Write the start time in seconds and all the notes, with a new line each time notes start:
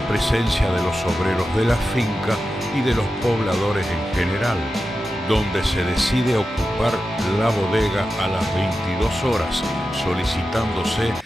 Already playing: C#2 E2 B2 E3 B3 E4 G#4
0.15 E2 B2 E3 B3 E4 G#4, closed hi-hat
0.30 E3 B3 E4 G#4
0.46 E1 E2 B2 E3 B3 E4 G#4, kick, closed hi-hat
0.60 E3 B3 E4 G#4
0.77 E1 E2 B2 E3 B3 E4 G#4, closed hi-hat
1.07 E1 E2 B2 E3 B3 E4 G#4, snare, closed hi-hat
1.38 E2 B2 E3 B3 E4 G#4, closed hi-hat
1.52 E3 B3 E4 G#4
1.68 G1 G2 D3 G3 B3 D4 G4, kick, closed hi-hat
1.99 G1 G2 D3 G3 B3 D4 G4, closed hi-hat
2.13 G3 B3 D4 G4
2.30 G1 G2 D3 G3 B3 D4 G4, snare, closed hi-hat
2.60 G2 D3 G3 B3 D4 G4, closed hi-hat
2.91 G1 G2 D3 G3 B3 D4 G4, kick, closed hi-hat
3.07 G3 B3 D4 G4
3.21 G1 G2 D3 G3 B3 D4 G4, closed hi-hat
3.51 B1 G2 D3 G3 B3 D4 G4, snare, closed hi-hat
3.82 G2 D3 G3 B3 D4 G4, closed hi-hat
3.98 G3 B3 D4 G4
4.13 C2 C3 G3 C4 D4 G4, kick, closed hi-hat
4.43 C3 G3 C4 D4 G4, closed hi-hat
4.58 C4 D4 G4
4.73 A1 C3 G3 C4 D4 G4, snare, closed hi-hat
5.04 C3 G3 C4 D4 G4, closed hi-hat
5.35 C2 C3 G3 C4 D4 G4, kick, closed hi-hat
5.51 C4 D4 G4
5.65 C2 C3 G3 C4 D4 G4, closed hi-hat
5.95 C2 C3 G3 C4 D4 G4, snare, closed hi-hat
6.26 C3 G3 C4 D4 G4, closed hi-hat
6.41 C4 D4 G4
6.57 A1 A2 E3 A3 C#4 A4, kick, closed hi-hat
6.87 A1 A2 E3 A3 C#4 A4, closed hi-hat
7.02 A3 C#4 A4
7.18 A1 A2 E3 A3 C#4 A4, snare, closed hi-hat
7.48 A2 E3 A3 C#4 A4, closed hi-hat
7.79 A1 A2 E3 A3 C#4 A4, kick, closed hi-hat
7.94 A3 C#4 A4
8.09 A1 A2 E3 A3 C#4 A4, closed hi-hat
8.40 F#1 A2 E3 A3 C#4 A4, snare, closed hi-hat
8.71 A2 E3 A3 C#4 A4, closed hi-hat
8.86 A3 C#4 A4
9.01 E1 E2 B2 E3 G#3 B3 G#4, kick, closed hi-hat
9.32 E2 B2 E3 G#3 B3 G#4, closed hi-hat
9.46 E3 G#3 B3 G#4
9.63 C#2 E2 B2 E3 G#3 B3 G#4, snare, closed hi-hat
9.93 E2 B2 E3 G#3 B3 G#4, closed hi-hat
10.07 E3 G#3 B3 G#4
10.23 E1 E2 B2 E3 G#3 B3 G#4, kick, closed hi-hat
10.37 E3 G#3 B3 G#4
10.53 E1 E2 B2 E3 G#3 B3 G#4, closed hi-hat
10.83 E1 E2 B2 E3 G#3 B3 G#4, snare, closed hi-hat
10.98 E3 G#3 B3 G#4
11.14 E2 B2 E3 G#3 B3 G#4, closed hi-hat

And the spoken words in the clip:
presencia de los obreros de la finca y de los pobladores en general, donde se decide ocupar la bodega a las 22 horas, solicitándose